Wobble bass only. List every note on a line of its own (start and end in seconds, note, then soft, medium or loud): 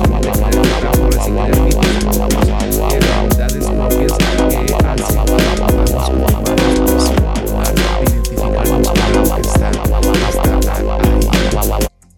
0.00 0.79 G#1 loud
0.82 1.09 F#1 loud
1.12 1.98 G#1 medium
2.01 2.41 G#1 loud
2.42 3.30 G#1 loud
3.61 4.48 G#1 loud
4.50 4.65 G#1 loud
4.68 5.54 G#1 medium
5.57 5.84 F#1 loud
5.87 6.26 C2 medium
6.28 6.56 G#1 medium
6.58 6.73 G#1 medium
6.76 6.86 G#1 loud
6.88 7.16 C2 loud
7.18 8.05 G#1 loud
8.37 9.24 G#1 loud
9.26 9.41 G#1 loud
9.44 10.30 G#1 loud
10.33 10.60 F#1 loud
10.63 11.49 G#1 loud
11.52 11.88 G#1 loud